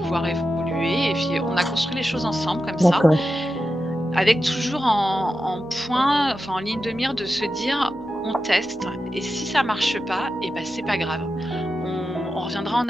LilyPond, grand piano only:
\new Staff \with { instrumentName = "Grand piano" } { \time 3/4 \key gis \minor \tempo 4 = 87 << { r2. | r2. | r2 <cis'' cis'''>4 | <b' b''>4 <ais' ais''>4 <gis' gis''>4 |
<b' b''>4. <ais' ais''>8 <ais' ais''>4 | <gis' gis''>4 <fis' fis''>4 <e' e''>4 | } \\ { <e,, e,>4 <ais' cis'' gis''>4 <ais' cis'' gis''>4 | <dis,, dis,>4 <ais' cis'' g''>4 <e,, e, gis' b' gis''>4 | <dis,, dis,>4 <gis' dis'' ais''>4 <dis,, dis, g' dis'' ais''>4 | gis,,16 b16 gis'16 b16 dis'16 b16 cis'16 b16 dis'16 b16 dis'16 b16 |
b,,16 b16 gis'16 b16 dis'16 b16 cis'16 b16 dis'16 b16 dis'16 b16 | e,16 b16 gis'16 b16 dis'16 b16 cis'16 b16 dis'16 b16 dis'16 b16 | } >> }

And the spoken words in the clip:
voir évoluer. Et puis on a construit les choses ensemble comme ça, avec toujours en, en point, enfin en ligne de mire de se dire on teste et si ça marche pas, et ben c'est pas grave. On, on reviendra en